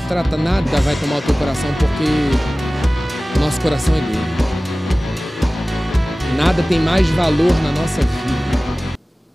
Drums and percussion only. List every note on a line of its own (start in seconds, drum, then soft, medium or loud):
0.25 kick medium
0.51 kick medium
0.65 snare medium
0.77 kick loud
0.77 crash loud
1.04 ride medium
1.28 kick loud
1.28 snare loud
1.28 ride loud
1.54 ride medium
1.80 kick loud
1.80 ride loud
2.06 ride medium
2.32 kick loud
2.32 snare loud
2.32 ride medium
2.59 ride medium
2.73 snare soft
2.83 kick loud
2.83 ride medium
3.09 ride medium
3.35 kick loud
3.35 snare loud
3.35 ride medium
3.60 ride medium
3.86 kick loud
3.86 ride loud
4.13 ride medium
4.39 kick loud
4.39 snare loud
4.39 ride loud
4.65 ride medium
4.90 kick loud
4.90 ride loud
5.16 ride medium
5.42 kick loud
5.42 snare loud
5.42 ride loud
5.68 ride medium
5.94 kick loud
5.94 ride loud
6.20 ride medium
6.45 kick loud
6.45 snare loud
6.45 ride loud
6.72 ride medium
6.86 snare soft
6.97 kick loud
6.97 ride loud
7.23 ride medium
7.49 kick loud
7.49 snare loud
7.49 ride loud
7.76 ride medium
8.01 kick loud
8.01 ride loud
8.28 ride medium
8.53 kick loud
8.53 snare loud
8.53 ride loud
8.78 ride medium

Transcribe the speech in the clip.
tratado, nada vai tomar o teu coração, porque o nosso coração é dele. Nada tem mais valor na nossa vida,